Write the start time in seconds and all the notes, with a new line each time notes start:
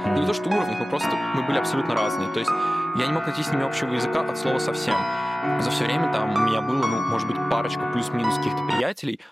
Already playing: F#2 F#3 F#4 B5
0.04 D#4 F#4
0.51 F#3 F#4 G#5
1.01 A#1 A#5
1.51 E3 F#4
1.97 C#4 F#4 C#6
2.48 E3 F#4 D#6
2.99 B1
3.47 D#3 F#4
3.96 A#3 F#4
4.44 D#3 F#4
4.88 B1 B5
5.43 D3 F#4
5.90 B3 F#4
6.36 D3 F#4 D6
6.83 F#2 C#6
7.32 D3 F#4
7.79 B3 F#4
8.24 D3 F#4 B5
8.70 F#1 A#5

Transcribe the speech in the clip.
Mm-hmm. Не то, что уровнях, но просто мы были абсолютно разные. То есть я не мог найти с ними общего языка от слова совсем за все время там у меня было, ну, может быть, парочка плюс-минус каких-то приятелей.